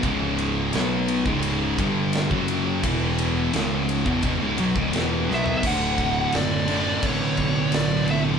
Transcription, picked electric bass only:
0.03 0.69 C#1 loud
0.75 1.23 B1 medium
1.26 1.75 C#1 loud
1.79 2.28 G1 medium
2.30 2.80 F#1 loud
2.84 3.50 E1 loud
3.52 4.02 C#1 medium
4.06 4.22 E1 loud
4.23 4.40 E1 loud
4.41 4.57 C#1 loud
4.59 4.75 B1 medium
4.76 4.92 C#1 loud
4.94 5.27 E1 medium
5.30 5.62 B1 medium
5.64 6.23 D1 loud
6.34 6.94 F#1 medium
7.03 7.33 A1 medium
7.38 7.68 B1 medium
7.73 8.33 B1 medium

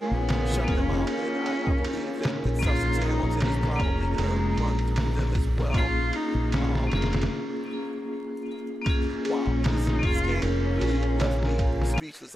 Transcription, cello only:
0.00 0.16 G#3 medium
0.14 0.72 B3 loud
0.70 1.08 C#4 loud
1.09 2.21 C#4 loud
2.64 3.05 F4 loud
3.03 3.41 D#4 loud
3.44 4.16 C#4 medium
4.21 4.94 G#3 medium
5.76 6.17 F4 loud
6.16 6.53 D#4 loud
6.54 6.71 C#4 medium
6.94 7.29 A#3 medium
9.26 9.67 C#4 medium
9.66 10.06 D#4 loud
10.05 10.43 F4 loud
10.44 11.56 C#4 loud

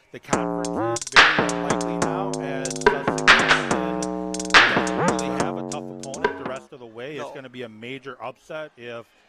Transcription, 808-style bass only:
0.33 0.77 A#1 loud
0.75 0.95 A#2 loud
1.38 1.69 A#1 loud
1.70 2.01 A#1 loud
2.02 3.04 G#1 loud
3.08 3.30 G#1 loud
3.29 3.39 D#2 loud
3.39 3.62 G#1 loud
3.60 3.70 F#1 loud
3.71 4.57 B1 loud
4.55 4.67 B2 loud
4.66 4.76 B1 loud
4.76 4.99 B1 loud
4.98 5.08 F#3 loud
5.08 5.39 B1 loud
5.40 6.15 F#1 loud
6.14 6.44 F#2 loud
6.45 6.66 C#2 loud

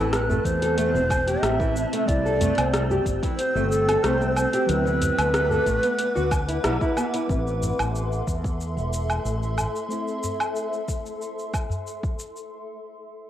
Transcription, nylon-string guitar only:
0.00 0.12 E3 medium
0.30 0.60 A3 medium
0.62 0.76 A4 medium
0.78 0.94 A3 loud
0.95 1.09 C4 medium
1.27 1.58 G4 medium
1.60 1.75 E3 medium
1.93 2.08 A3 medium
2.26 2.39 A4 medium
2.41 2.57 A3 loud
2.58 2.72 C4 medium
2.91 3.21 G4 medium
3.23 3.38 E3 medium
3.56 3.86 A3 medium
3.89 4.02 A4 medium
4.04 4.20 A3 loud
4.21 4.35 C4 medium
4.54 4.69 G4 medium
4.85 5.00 E3 medium
5.18 5.49 A3 medium
5.51 5.65 A4 medium
5.66 5.82 A3 loud
5.83 5.98 B3 medium
6.15 6.30 F#4 medium
6.48 6.57 E4 medium
6.64 6.80 E4 medium
6.82 6.96 E4 medium
6.97 7.06 B3 loud
7.14 7.28 E4 medium

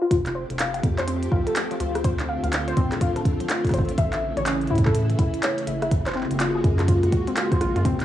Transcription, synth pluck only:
0.02 0.10 F4 loud
0.11 0.21 F4 medium
0.35 0.41 C5 medium
0.59 0.69 F5 medium
0.74 0.78 F5 medium
0.98 1.05 C5 loud
1.08 1.22 C4 loud
1.32 1.38 F4 loud
1.47 1.53 A4 medium
1.71 1.75 F3 medium
1.80 1.90 F4 medium
2.04 2.10 C5 medium
2.29 2.39 F5 medium
2.43 2.47 F5 medium
2.68 2.74 C5 loud
2.77 2.91 C4 loud
3.01 3.07 F4 loud
3.16 3.22 A4 medium
3.40 3.44 F3 medium
3.49 3.60 F4 medium
3.74 3.80 C5 medium
3.98 4.08 E5 medium
4.13 4.17 E5 medium
4.37 4.43 C#5 loud
4.46 4.61 C#4 loud
4.70 4.77 E4 loud
4.86 4.92 A4 medium
5.10 5.13 E3 medium
5.19 5.29 E4 medium
5.43 5.49 C#5 medium
5.67 5.77 E5 medium
5.82 5.86 E5 medium
6.06 6.13 C5 loud
6.16 6.30 C4 loud
6.40 6.46 F4 loud
6.55 6.61 G#4 medium
6.79 6.83 F3 medium
6.88 6.98 F4 medium
7.12 7.23 F#4 medium
7.27 7.36 C4 medium
7.37 7.47 F4 loud
7.52 7.60 C5 medium
7.61 7.67 F4 loud
7.76 7.85 F4 loud
7.85 7.99 C4 loud

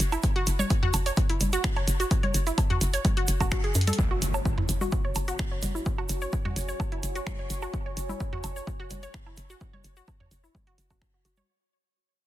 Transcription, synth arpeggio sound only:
0.12 0.15 E4 medium
0.36 0.42 F#4 loud
0.59 0.62 C#5 medium
0.83 0.89 F#4 loud
1.06 1.10 C#5 medium
1.30 1.32 E4 medium
1.53 1.59 F#4 loud
1.76 1.79 C#5 medium
2.00 2.06 F#4 loud
2.23 2.27 C#5 medium
2.47 2.49 E4 medium
2.70 2.76 F#4 loud
2.94 2.96 C#5 medium
3.17 3.23 F#4 loud
3.41 3.44 F#4 medium
3.52 3.58 F#4 medium
3.64 3.68 G#4 medium
3.87 3.93 A4 medium
4.11 4.17 F#4 loud
4.34 4.38 C#5 medium
4.58 4.60 E4 medium
4.81 4.87 F#4 loud
5.05 5.07 C#5 medium
5.28 5.34 F#4 loud
5.52 5.55 C#5 medium
5.75 5.77 E4 medium
5.98 6.04 F#4 loud
6.22 6.24 C#5 medium
6.45 6.51 F#4 loud
6.69 6.73 C#5 medium
6.92 6.94 E4 medium
7.16 7.21 F#4 loud
7.39 7.41 C#5 medium
7.62 7.68 F#4 loud
7.86 7.90 C#5 medium
8.09 8.12 E4 medium
8.33 8.39 F#4 loud
8.56 8.58 C#5 medium
8.80 8.86 F#4 loud
9.03 9.07 C#5 medium
9.26 9.29 E4 medium
9.50 9.56 F#4 loud
9.73 9.76 C#5 medium
9.97 10.03 F#4 loud
10.20 10.24 C#5 medium
10.44 10.46 E4 medium
10.67 10.73 F#4 loud
10.90 10.94 F#4 medium
11.14 11.18 F#4 medium
11.25 11.32 F#4 medium
11.37 11.41 C#5 loud

